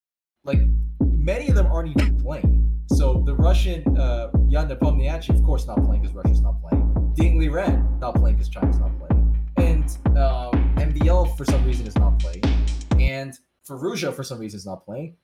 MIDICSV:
0, 0, Header, 1, 2, 480
1, 0, Start_track
1, 0, Tempo, 476190
1, 536, Time_signature, 4, 2, 24, 8
1, 13186, End_track
2, 0, Start_track
2, 0, Title_t, "Drums"
2, 536, Note_on_c, 9, 36, 112
2, 637, Note_off_c, 9, 36, 0
2, 1013, Note_on_c, 9, 38, 109
2, 1016, Note_on_c, 9, 36, 105
2, 1114, Note_off_c, 9, 38, 0
2, 1117, Note_off_c, 9, 36, 0
2, 1496, Note_on_c, 9, 36, 114
2, 1597, Note_off_c, 9, 36, 0
2, 1972, Note_on_c, 9, 38, 110
2, 1976, Note_on_c, 9, 36, 110
2, 2073, Note_off_c, 9, 38, 0
2, 2077, Note_off_c, 9, 36, 0
2, 2456, Note_on_c, 9, 36, 119
2, 2557, Note_off_c, 9, 36, 0
2, 2932, Note_on_c, 9, 38, 118
2, 2936, Note_on_c, 9, 36, 113
2, 3033, Note_off_c, 9, 38, 0
2, 3037, Note_off_c, 9, 36, 0
2, 3176, Note_on_c, 9, 36, 63
2, 3277, Note_off_c, 9, 36, 0
2, 3416, Note_on_c, 9, 36, 126
2, 3517, Note_off_c, 9, 36, 0
2, 3893, Note_on_c, 9, 38, 113
2, 3896, Note_on_c, 9, 36, 110
2, 3994, Note_off_c, 9, 38, 0
2, 3997, Note_off_c, 9, 36, 0
2, 4376, Note_on_c, 9, 36, 123
2, 4477, Note_off_c, 9, 36, 0
2, 4854, Note_on_c, 9, 38, 117
2, 4856, Note_on_c, 9, 36, 115
2, 4954, Note_off_c, 9, 38, 0
2, 4957, Note_off_c, 9, 36, 0
2, 5337, Note_on_c, 9, 36, 127
2, 5437, Note_off_c, 9, 36, 0
2, 5813, Note_on_c, 9, 38, 108
2, 5817, Note_on_c, 9, 36, 108
2, 5914, Note_off_c, 9, 38, 0
2, 5917, Note_off_c, 9, 36, 0
2, 6297, Note_on_c, 9, 36, 115
2, 6397, Note_off_c, 9, 36, 0
2, 6773, Note_on_c, 9, 38, 115
2, 6777, Note_on_c, 9, 36, 110
2, 6874, Note_off_c, 9, 38, 0
2, 6878, Note_off_c, 9, 36, 0
2, 7017, Note_on_c, 9, 36, 60
2, 7117, Note_off_c, 9, 36, 0
2, 7257, Note_on_c, 9, 36, 121
2, 7358, Note_off_c, 9, 36, 0
2, 7733, Note_on_c, 9, 38, 107
2, 7737, Note_on_c, 9, 36, 111
2, 7834, Note_off_c, 9, 38, 0
2, 7838, Note_off_c, 9, 36, 0
2, 8217, Note_on_c, 9, 36, 118
2, 8217, Note_on_c, 9, 42, 50
2, 8318, Note_off_c, 9, 36, 0
2, 8318, Note_off_c, 9, 42, 0
2, 8457, Note_on_c, 9, 46, 97
2, 8558, Note_off_c, 9, 46, 0
2, 8593, Note_on_c, 9, 42, 60
2, 8693, Note_on_c, 9, 38, 106
2, 8694, Note_off_c, 9, 42, 0
2, 8697, Note_on_c, 9, 36, 107
2, 8697, Note_on_c, 9, 42, 46
2, 8794, Note_off_c, 9, 38, 0
2, 8797, Note_off_c, 9, 36, 0
2, 8797, Note_off_c, 9, 42, 0
2, 8937, Note_on_c, 9, 46, 98
2, 9037, Note_off_c, 9, 46, 0
2, 9073, Note_on_c, 9, 42, 64
2, 9174, Note_off_c, 9, 42, 0
2, 9177, Note_on_c, 9, 36, 123
2, 9177, Note_on_c, 9, 42, 47
2, 9277, Note_off_c, 9, 36, 0
2, 9277, Note_off_c, 9, 42, 0
2, 9416, Note_on_c, 9, 46, 98
2, 9517, Note_off_c, 9, 46, 0
2, 9552, Note_on_c, 9, 42, 62
2, 9653, Note_off_c, 9, 42, 0
2, 9653, Note_on_c, 9, 38, 110
2, 9656, Note_on_c, 9, 42, 50
2, 9657, Note_on_c, 9, 36, 109
2, 9754, Note_off_c, 9, 38, 0
2, 9757, Note_off_c, 9, 36, 0
2, 9757, Note_off_c, 9, 42, 0
2, 9896, Note_on_c, 9, 46, 104
2, 9997, Note_off_c, 9, 46, 0
2, 10033, Note_on_c, 9, 42, 59
2, 10134, Note_off_c, 9, 42, 0
2, 10137, Note_on_c, 9, 36, 111
2, 10137, Note_on_c, 9, 42, 50
2, 10237, Note_off_c, 9, 36, 0
2, 10237, Note_off_c, 9, 42, 0
2, 10377, Note_on_c, 9, 46, 93
2, 10478, Note_off_c, 9, 46, 0
2, 10513, Note_on_c, 9, 42, 60
2, 10614, Note_off_c, 9, 42, 0
2, 10614, Note_on_c, 9, 38, 107
2, 10616, Note_on_c, 9, 36, 107
2, 10617, Note_on_c, 9, 42, 51
2, 10715, Note_off_c, 9, 38, 0
2, 10717, Note_off_c, 9, 36, 0
2, 10718, Note_off_c, 9, 42, 0
2, 10856, Note_on_c, 9, 36, 59
2, 10857, Note_on_c, 9, 46, 99
2, 10957, Note_off_c, 9, 36, 0
2, 10958, Note_off_c, 9, 46, 0
2, 10993, Note_on_c, 9, 42, 67
2, 11094, Note_off_c, 9, 42, 0
2, 11096, Note_on_c, 9, 36, 113
2, 11097, Note_on_c, 9, 42, 50
2, 11197, Note_off_c, 9, 36, 0
2, 11198, Note_off_c, 9, 42, 0
2, 11337, Note_on_c, 9, 46, 90
2, 11438, Note_off_c, 9, 46, 0
2, 11474, Note_on_c, 9, 42, 60
2, 11574, Note_off_c, 9, 42, 0
2, 11574, Note_on_c, 9, 38, 105
2, 11576, Note_on_c, 9, 36, 111
2, 11577, Note_on_c, 9, 42, 52
2, 11674, Note_off_c, 9, 38, 0
2, 11677, Note_off_c, 9, 36, 0
2, 11678, Note_off_c, 9, 42, 0
2, 11817, Note_on_c, 9, 46, 102
2, 11918, Note_off_c, 9, 46, 0
2, 11954, Note_on_c, 9, 42, 64
2, 12054, Note_off_c, 9, 42, 0
2, 12056, Note_on_c, 9, 36, 109
2, 12057, Note_on_c, 9, 42, 50
2, 12157, Note_off_c, 9, 36, 0
2, 12158, Note_off_c, 9, 42, 0
2, 12297, Note_on_c, 9, 46, 94
2, 12397, Note_off_c, 9, 46, 0
2, 12433, Note_on_c, 9, 42, 64
2, 12533, Note_on_c, 9, 38, 111
2, 12534, Note_off_c, 9, 42, 0
2, 12537, Note_on_c, 9, 36, 107
2, 12537, Note_on_c, 9, 42, 55
2, 12634, Note_off_c, 9, 38, 0
2, 12637, Note_off_c, 9, 36, 0
2, 12638, Note_off_c, 9, 42, 0
2, 12777, Note_on_c, 9, 46, 96
2, 12878, Note_off_c, 9, 46, 0
2, 12913, Note_on_c, 9, 42, 66
2, 13014, Note_off_c, 9, 42, 0
2, 13016, Note_on_c, 9, 36, 111
2, 13017, Note_on_c, 9, 42, 51
2, 13117, Note_off_c, 9, 36, 0
2, 13118, Note_off_c, 9, 42, 0
2, 13186, End_track
0, 0, End_of_file